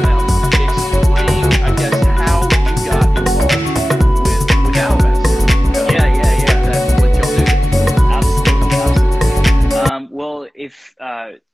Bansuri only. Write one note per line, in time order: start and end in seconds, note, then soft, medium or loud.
0.03 0.50 B5 loud
0.53 0.99 B5 loud
1.03 1.73 A5 loud
2.02 2.54 B5 loud
2.52 2.65 G#5 loud
2.65 3.51 A5 loud
4.01 4.47 B5 loud
4.50 4.76 B5 loud
4.75 5.74 A5 loud
5.99 6.50 A5 loud
6.48 7.48 F#5 loud
7.97 8.20 B5 loud
8.22 8.45 B5 loud
8.47 8.93 B5 loud
8.97 9.67 A5 medium